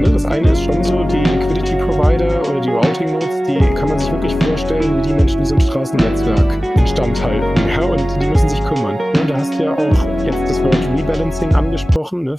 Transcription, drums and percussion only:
0.05 kick medium
0.05 closed hi-hat medium
0.05 shaker soft
0.32 shaker soft
0.44 kick loud
0.44 shaker medium
0.72 shaker soft
0.85 closed hi-hat medium
0.85 shaker medium
1.25 snare loud
1.25 shaker soft
1.49 shaker soft
1.67 closed hi-hat medium
1.67 shaker soft
1.92 shaker soft
2.03 kick medium
2.03 shaker medium
2.29 shaker soft
2.44 closed hi-hat medium
2.44 shaker soft
2.83 snare loud
2.83 shaker medium
3.07 shaker soft
3.21 closed hi-hat medium
3.21 shaker soft
3.48 shaker soft
3.60 kick loud
3.60 shaker medium
3.87 shaker soft
4.00 closed hi-hat medium
4.00 shaker soft
4.41 snare loud
4.41 shaker soft
4.65 shaker soft
4.82 closed hi-hat medium
4.82 shaker soft
5.07 shaker soft
5.19 kick loud
5.19 shaker medium
5.45 shaker soft
5.57 kick medium
5.57 closed hi-hat medium
5.57 shaker soft
5.99 snare loud
5.99 shaker medium
6.23 shaker soft
6.37 kick loud
6.37 closed hi-hat medium
6.37 shaker medium
6.64 shaker soft
6.76 kick loud
6.76 shaker medium
7.03 shaker soft
7.16 closed hi-hat medium
7.16 shaker soft
7.57 snare medium
7.57 shaker medium
7.81 shaker soft
7.98 closed hi-hat medium
7.98 shaker soft
8.23 shaker soft
8.35 kick medium
8.35 shaker medium
8.61 shaker soft
8.76 closed hi-hat medium
8.76 shaker medium
9.15 snare loud
9.15 shaker medium
9.38 shaker soft
9.52 closed hi-hat medium
9.52 shaker soft
9.79 shaker soft
9.92 kick loud
9.92 shaker medium
10.19 shaker soft
10.32 closed hi-hat medium
10.32 shaker soft
10.56 shaker soft
10.72 snare loud
10.72 shaker medium
10.97 shaker soft
11.14 closed hi-hat medium
11.14 shaker soft
11.39 shaker soft
11.51 kick medium
11.51 shaker medium
11.77 shaker soft
11.89 kick medium
11.89 closed hi-hat medium
11.89 shaker medium

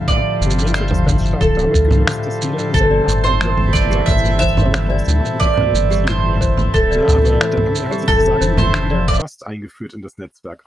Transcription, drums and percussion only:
0.08 kick loud
0.08 shaker soft
0.42 shaker medium
0.50 shaker medium
0.59 shaker medium
0.67 shaker soft
0.74 finger snap medium
0.74 shaker soft
0.91 low conga medium
1.08 kick loud
1.08 shaker medium
1.25 shaker soft
1.41 kick loud
1.41 shaker soft
1.59 shaker soft
1.74 kick medium
1.74 shaker medium
1.91 low conga medium
1.91 shaker soft
2.07 finger snap loud
2.07 shaker soft
2.42 shaker medium
2.59 shaker soft
2.74 kick loud
2.74 shaker soft
3.09 shaker medium
3.25 shaker soft
3.41 finger snap loud
3.41 shaker soft
3.58 low conga medium
3.74 kick loud
3.74 shaker medium
3.92 shaker soft
4.08 kick loud
4.08 shaker soft
4.25 shaker soft
4.41 kick medium
4.41 shaker medium
4.57 low conga medium
4.57 shaker soft
4.66 low conga medium
4.74 finger snap medium
4.74 low conga soft
4.74 shaker soft
4.82 low conga soft
5.08 shaker medium
5.25 shaker soft
5.41 kick loud
5.41 shaker soft
5.57 low conga medium
5.75 shaker medium
5.92 shaker soft
6.08 finger snap medium
6.08 shaker soft
6.41 kick medium
6.41 shaker medium
6.58 low conga medium
6.58 shaker soft
6.74 kick loud
6.74 shaker soft
6.92 shaker soft
7.08 kick medium
7.08 shaker medium
7.25 shaker soft
7.41 finger snap loud
7.41 shaker soft
7.57 low conga medium
7.75 shaker medium
7.92 shaker soft
8.08 kick loud
8.08 shaker soft
8.42 shaker medium
8.58 low conga medium
8.58 shaker soft
8.74 finger snap loud
8.74 shaker soft
9.08 kick medium
9.08 shaker soft
9.14 shaker soft

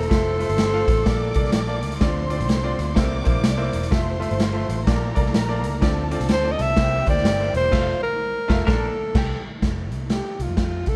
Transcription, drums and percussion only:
0.03 closed hi-hat soft
0.11 kick loud
0.11 snare loud
0.11 closed hi-hat medium
0.40 closed hi-hat medium
0.49 closed hi-hat medium
0.58 snare loud
0.58 closed hi-hat medium
0.88 kick loud
0.88 closed hi-hat medium
1.06 kick loud
1.06 snare loud
1.06 closed hi-hat medium
1.34 kick medium
1.34 closed hi-hat medium
1.45 snare soft
1.52 snare loud
1.52 closed hi-hat loud
1.83 closed hi-hat medium
1.92 closed hi-hat medium
2.01 kick loud
2.01 snare loud
2.01 closed hi-hat medium
2.30 closed hi-hat medium
2.40 closed hi-hat medium
2.49 snare loud
2.49 closed hi-hat medium
2.79 closed hi-hat medium
2.96 kick medium
2.96 snare loud
2.96 closed hi-hat medium
3.25 kick medium
3.25 closed hi-hat medium
3.44 snare loud
3.44 closed hi-hat loud
3.73 closed hi-hat medium
3.83 closed hi-hat medium
3.92 kick loud
3.92 snare loud
3.92 closed hi-hat medium
4.22 closed hi-hat medium
4.31 closed hi-hat medium
4.40 snare loud
4.40 closed hi-hat medium
4.69 closed hi-hat medium
4.87 kick loud
4.87 snare loud
4.87 closed hi-hat medium
5.16 kick medium
5.16 closed hi-hat medium
5.26 snare soft
5.34 snare loud
5.34 closed hi-hat loud
5.64 closed hi-hat medium
5.82 kick loud
5.82 snare loud
5.82 closed hi-hat medium
6.11 closed hi-hat medium
6.21 closed hi-hat medium
6.29 snare medium
6.29 closed hi-hat loud
6.59 closed hi-hat medium
6.77 kick medium
6.77 snare loud
6.77 closed hi-hat medium
7.07 kick medium
7.07 closed hi-hat medium
7.17 snare soft
7.25 snare medium
7.25 closed hi-hat loud
7.54 closed hi-hat medium
7.73 kick loud
7.73 snare loud
7.73 crash medium
8.50 kick loud
8.50 snare loud
8.68 kick loud
8.68 snare loud
9.15 kick loud
9.15 snare loud
9.15 crash medium
9.62 kick medium
9.62 snare loud
9.62 closed hi-hat medium
9.92 closed hi-hat medium
10.10 snare loud
10.10 closed hi-hat medium
10.40 closed hi-hat medium
10.57 kick medium
10.57 snare loud
10.57 closed hi-hat medium
10.86 kick medium
10.86 closed hi-hat medium

